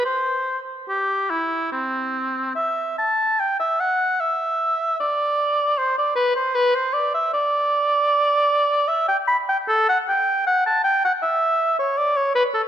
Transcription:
\new Staff \with { instrumentName = "Oboe" } { \time 4/4 \key c \major \tempo 4 = 76 c''8. r16 g'8 e'8 c'4 e''8 a''8 | \key d \mixolydian g''16 e''16 fis''8 e''4 d''4 c''16 d''16 b'16 c''16 | b'16 c''16 d''16 e''16 d''2 e''16 g''16 b''16 g''16 | a'16 fis''16 g''8 fis''16 a''16 g''16 fis''16 e''8. cis''16 d''16 cis''16 b'16 a'16 | }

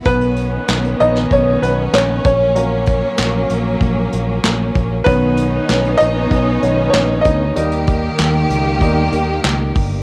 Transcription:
<<
  \new Staff \with { instrumentName = "Grand piano" } { \time 4/4 \key b \major \tempo 4 = 96 <b b'>4. <dis' dis''>8 <cis' cis''>8 <b b'>8 <cis' cis''>8 <cis' cis''>8~ | <cis' cis''>4. r2 r8 | b'4. <dis' dis''>4. <cis' cis''>8 <dis' dis''>8~ | <dis' dis''>2. r4 | }
  \new Staff \with { instrumentName = "Grand piano" } { \time 4/4 \key b \major r4. <dis b cis'>2 r8 | <fis ais cis'>1 | <dis b cis'>8 r2 <dis b cis'>8 r4 | <g ais dis'>4. r8 <g ais dis'>8 r4. | }
  \new Staff \with { instrumentName = "String section" } { \time 4/4 \key b \major << { cis'1~ | cis'1 | cis'1 | g'1 | } \\ { <dis b>2.~ <dis b>8 <fis ais>8~ | <fis ais>1 | <b dis'>1 | <dis ais>1 | } >> }
  \new Staff \with { instrumentName = "Fingered electric bass" } { \clef bass \time 4/4 \key b \major b,,4 b,,8 ais,,8 b,,8 b,,8 ais,,8 ais,,8~ | ais,,4 ais,,8 ais,,8 ais,,8 ais,,8 ais,,8 ais,,8 | b,,4 b,,8 ais,,8 b,,8 b,,8 ais,,8 d,8 | dis,4 dis,8 cis,8 dis,8 dis,8 cis,8 g,,8 | }
  \new DrumStaff \with { instrumentName = "Drums" } \drummode { \time 4/4 <hh bd>16 hh16 hh8 <hc hh sn>16 hh16 hh16 sn16 <hh bd>8 hh8 <hc hh sn>8 <hh bd>8 | hh8 <hh bd>8 <hc hh sn>8 hh8 <hh bd>8 hh8 <hc hh sn>8 <hh bd>8 | <hh bd>8 hh8 <hc hh sn>16 hh16 hh8 <hh bd>8 hh8 <hc hh sn>8 <hh bd>8 | hh16 hh16 <hh bd>8 <hc hh sn>8 hh8 <hh bd>8 hh8 <hc hh sn>8 <hho bd>8 | }
>>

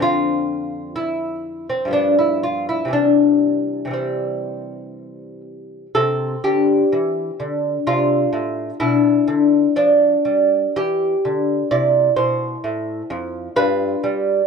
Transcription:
<<
  \new Staff \with { instrumentName = "Lute" } { \time 3/4 \key c \major \tempo 4 = 62 f'4 e'8. c'16 d'16 e'16 f'16 e'16 | d'4 c'4. r8 | a'8 g'4. f'4 | e'4 d'4 g'4 |
d''8 c''4. b'4 | }
  \new Staff \with { instrumentName = "Lute" } { \clef bass \time 3/4 \key c \major << { <f, d c'>2 <g, f b>4 | <c e g>4 <c e g>2 | c'2 d'4 | d'2. |
e'2 f'4 | } \\ { r2. | r2. | c8 d8 e8 d8 c8 a,8 | b,8 d8 f8 g8 e8 d8 |
c8 b,8 a,8 f,8 g,8 g8 | } >> }
>>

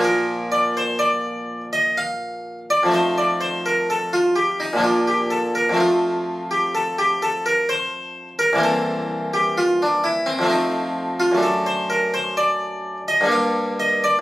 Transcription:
<<
  \new Staff \with { instrumentName = "Harpsichord" } { \time 3/4 \key bes \major \tempo 4 = 63 bes'8 d''16 c''16 d''8. ees''16 f''8. d''16 | c''16 d''16 c''16 bes'16 a'16 f'16 g'16 ees'16 f'16 g'16 a'16 bes'16 | f'8. g'16 a'16 g'16 a'16 bes'16 c''8. bes'16 | a'8. g'16 f'16 d'16 e'16 c'16 ees'8. f'16 |
\key d \phrygian a'16 c''16 bes'16 c''16 d''8. ees''16 f''8 ees''16 d''16 | }
  \new Staff \with { instrumentName = "Harpsichord" } { \time 3/4 \key bes \major <bes, f bes f'>2. | <f, f a ees'>2 <bes, f bes d'>4 | <f, f a c'>2. | <c, e bes c'>2 <f, f a c'>4 |
\key d \phrygian <fis, a d'>2 <g, g bes d'>4 | }
>>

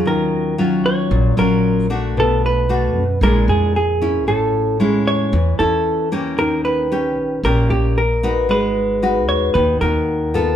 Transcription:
<<
  \new Staff \with { instrumentName = "Hollow-body jazz guitar" } { \time 4/4 \key dis \minor \tempo 4 = 114 ais'4 r8 cis''4 ais'4 r8 | a'8 b'4. ais'8 gis'8 gis'4 | a'4 r8 cis''4 a'4 r8 | ais'8 b'4. ais'8 g'8 ais'4 |
b'4. cis''8 b'8 ais'4. | }
  \new Staff \with { instrumentName = "Nylon-string guitar" } { \time 4/4 \key dis \minor << { <fis cis' eis'>4 <fis cis' eis'>4. <fis cis' eis'>4 <a d' fis'>8~ | <a d' fis'>4 <a d' fis'>8 r8 <gis d' e'>4 r8 <cis' e'>8~ | <cis' e'>4 <gis cis' e'>4 r8 <cis' e'>4 <ais cis' g'>8~ | <ais cis' g'>4 <cis' g'>4 <ais cis' g'>4 r8 <dis' fis' b'>8~ |
<dis' fis' b'>4 <dis' fis' b'>4. <dis' fis'>4 <b eis' a'>8 | } \\ { dis2 ais,2 | b,2 ais,2 | a,2 e2 | dis2 ais,2 |
gis2 dis2 | } >> }
  \new Staff \with { instrumentName = "Upright bass" } { \clef bass \time 4/4 \key dis \minor dis,4. ais,,8 ais,,8 ais,,4. | b,,4. fis,8 ais,,8 eis,4. | a,,4. e,8 e,8 e,4. | dis,4. ais,,8 ais,,8 ais,,4. |
gis,,4. dis,8 dis,8 dis,4. | }
>>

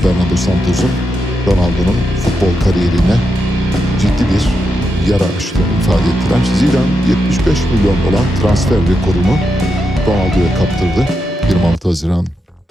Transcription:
<<
  \new Staff \with { instrumentName = "Lead electric guitar" } { \time 4/4 \key b \minor \tempo 4 = 82 r1 | r1 | r1 | r8 fis''16 d''16 fis''16 fis''16 d''16 fis''16 fis''16 d''16 fis''8 d''4 | }
  \new Staff \with { instrumentName = "Distorted electric guitar" } { \clef bass \time 4/4 \key b \minor <b, fis b>2 <b,, fis, b,>4 <e, b, e>8 <b,, fis, b,>8 | <b,, fis, b,>4. <d, a, d>8 <b,, fis, b,>8 <b,, fis,>8 r8 <a, e a>8 | <b, fis b>2 <e, b, e>4 <b,, fis, b,>8 <fis, cis fis>8 | <b,, fis, b,>4. <d, a, d>8 <b,, fis, b,>8 <b,, fis,>8 r8 <a, e a>8 | }
  \new Staff \with { instrumentName = "Distorted electric guitar" } { \clef bass \time 4/4 \key b \minor r1 | <b,, fis, b,>4. <d, a, d>8 <b,, fis, b,>8 <b,, fis,>8 r8 <a, e a>8 | <b, fis b>2 <e, b, e>4 <b,, fis, b,>8 <fis, cis fis>8 | <b,, fis, b,>4. <d, a, d>8 <b,, fis, b,>8 <b,, fis,>8 r8 <a, e a>8 | }
  \new Staff \with { instrumentName = "Fingered electric bass" } { \clef bass \time 4/4 \key b \minor b,,2 b,,,4 e,,8 b,,,8 | b,,,4. d,,8 b,,,8 b,,,8 r8 a,,8 | b,,2 e,,4 b,,,8 fis,,8 | b,,,4. d,,8 b,,,8 b,,,8 r8 a,,8 | }
  \new DrumStaff \with { instrumentName = "Drums" } \drummode { \time 4/4 <cymc bd>8 cymc8 <cymc sn>8 cymc8 <cymc bd>8 cymc8 <cymc sn>8 <cymc bd>8 | <cymc bd>8 cymc8 <cymc sn>8 <cymc bd>8 <cymc bd>8 cymc8 <cymc sn>8 <cymc bd>8 | <cymc bd>8 cymc8 <cymc sn>8 cymc8 <cymc bd>8 cymc8 sn8 toml16 tomfh16 | <cymc bd>8 cymc8 <cymc sn>8 <cymc bd>8 <cymc bd>8 cymc8 <cymc sn>8 <cymc bd>8 | }
>>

